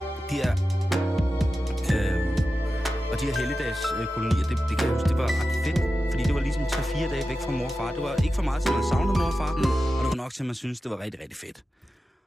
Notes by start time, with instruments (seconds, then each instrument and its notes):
Already playing: 808-style bass D2, grand piano F3 C4 E4 G4, string section G4 D5 G5 C6, synth bell F6
0.44 808-style bass F#2, kick, closed hi-hat
0.57 closed hi-hat
0.70 closed hi-hat
0.81 closed hi-hat
0.91 grand piano F3 C#4 D#4, string section A#4 D#5 C#6, clap, closed hi-hat
0.95 grand piano A#4
1.18 808-style bass B1, kick
1.41 kick, closed hi-hat
1.54 closed hi-hat
1.67 closed hi-hat
1.78 closed hi-hat
1.85 808-style bass A#1, grand piano E3 C4, string section A4 D5, kick, closed hi-hat
1.89 grand piano D4, string section E5 C6, synth bell A6
1.94 grand piano A4
2.37 808-style bass A1, kick, closed hi-hat
2.86 clap, closed hi-hat
3.34 synth bell G6, closed hi-hat
3.82 synth bell E6, closed hi-hat
4.31 808-style bass D2, kick, closed hi-hat
4.44 closed hi-hat
4.57 closed hi-hat
4.68 closed hi-hat
4.78 grand piano F#3 C4 E4, string section C4 F#4 E5 B5, clap, closed hi-hat
4.82 grand piano A#4
4.89 grand piano B4
5.05 808-style bass D2, kick
5.28 synth bell B6, closed hi-hat, open hi-hat
5.41 closed hi-hat
5.54 closed hi-hat
5.65 closed hi-hat
5.72 808-style bass G1, grand piano F3 B3, string section F3 B4 A5, kick, closed hi-hat
5.78 grand piano E4 A4
6.24 808-style bass G1, kick, closed hi-hat
6.73 clap, closed hi-hat
7.21 closed hi-hat
7.69 closed hi-hat
8.18 808-style bass G1, kick, closed hi-hat
8.65 808-style bass D2, grand piano G3 B3 F4, string section G#5, synth bell B5, clap, closed hi-hat
8.69 grand piano G#4
8.93 808-style bass G1, kick
9.15 synth bell D6, kick, closed hi-hat
9.31 closed hi-hat
9.47 closed hi-hat
9.60 808-style bass C2, grand piano G3 C4, string section A4 G5 C6, kick, closed hi-hat, crash
9.65 grand piano E4 A4, synth bell C6